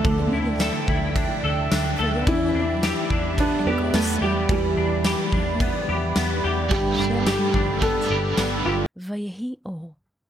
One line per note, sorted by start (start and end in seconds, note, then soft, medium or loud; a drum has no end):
0.00 2.23 F3 medium
0.00 1.16 D4 medium
0.00 0.32 E4 medium
0.00 0.60 A4 medium
0.00 8.86 D5 medium
0.00 6.67 E5 medium
0.04 0.29 D2 loud
0.04 2.27 D3 medium
0.04 1.95 A3 medium
0.04 2.24 G5 medium
0.04 kick loud
0.04 ride medium
0.32 0.69 D2 loud
0.32 0.88 E4 medium
0.60 1.43 A4 medium
0.60 snare loud
0.60 ride medium
0.60 tambourine medium
0.88 1.25 D2 medium
0.88 2.55 E4 medium
0.88 kick medium
1.16 1.71 D4 medium
1.16 kick loud
1.16 ride medium
1.43 1.68 D2 loud
1.43 1.98 A4 medium
1.71 1.96 D2 loud
1.71 2.55 D4 medium
1.71 snare loud
1.71 ride medium
1.71 tambourine medium
1.99 2.23 D2 loud
1.99 2.32 A4 medium
2.26 2.51 E2 loud
2.26 4.48 E3 medium
2.26 3.35 E4 loud
2.26 6.67 G4 medium
2.26 8.86 B5 medium
2.26 kick loud
2.26 ride medium
2.54 2.91 E2 loud
2.54 3.11 D4 medium
2.83 3.67 G4 medium
2.83 snare loud
2.83 ride medium
2.83 tambourine medium
3.10 3.47 E2 medium
3.10 4.77 D4 medium
3.10 kick medium
3.38 3.94 B3 medium
3.38 3.67 D4 loud
3.38 kick medium
3.38 ride medium
3.65 3.90 E2 loud
3.65 3.95 B3 loud
3.65 4.22 G4 medium
3.93 4.18 E2 loud
3.93 4.22 A3 loud
3.93 5.61 B3 medium
3.93 snare loud
3.93 ride medium
3.93 tambourine medium
4.21 4.46 E2 loud
4.21 4.48 G3 medium
4.21 5.04 G4 medium
4.49 4.74 E2 loud
4.49 6.71 E3 medium
4.49 6.41 G3 medium
4.49 kick loud
4.49 ride medium
4.77 5.14 E2 medium
4.77 5.33 D4 medium
5.04 5.89 G4 medium
5.04 snare loud
5.04 ride medium
5.04 tambourine medium
5.32 5.69 E2 loud
5.32 6.99 D4 medium
5.32 kick medium
5.60 6.16 B3 medium
5.60 kick medium
5.60 ride medium
5.89 6.13 E2 loud
5.89 6.44 G4 medium
6.16 6.40 E2 loud
6.16 7.82 B3 medium
6.16 snare loud
6.16 ride medium
6.16 tambourine medium
6.44 6.68 E2 medium
6.44 7.26 G4 medium
6.69 6.96 G1 loud
6.69 8.86 G2 medium
6.69 7.82 G3 medium
6.69 7.78 A3 medium
6.69 7.23 G4 loud
6.69 8.86 A4 medium
6.69 8.86 G5 medium
6.69 kick loud
6.69 ride medium
6.73 7.81 D4 medium
6.73 7.82 G4 medium
6.73 7.84 B4 medium
6.99 7.36 G1 loud
6.99 7.55 D4 medium
7.26 7.84 G4 loud
7.26 8.10 G4 medium
7.26 snare loud
7.26 ride medium
7.26 tambourine medium
7.54 7.91 G1 loud
7.54 8.86 D4 medium
7.54 kick medium
7.79 8.09 A3 medium
7.79 8.37 B3 medium
7.79 8.10 D4 medium
7.79 8.09 G4 medium
7.79 8.68 A4 loud
7.79 kick medium
7.79 ride medium
7.85 8.06 B4 medium
8.07 8.35 G1 medium
8.07 8.86 G4 medium
8.07 8.65 G4 medium
8.07 8.86 B4 medium
8.13 8.86 D4 soft
8.37 8.62 G1 loud
8.37 8.86 B3 medium
8.37 snare loud
8.37 ride medium
8.37 tambourine medium
8.65 8.86 G1 loud
8.65 8.86 F4 medium
8.65 8.86 G4 medium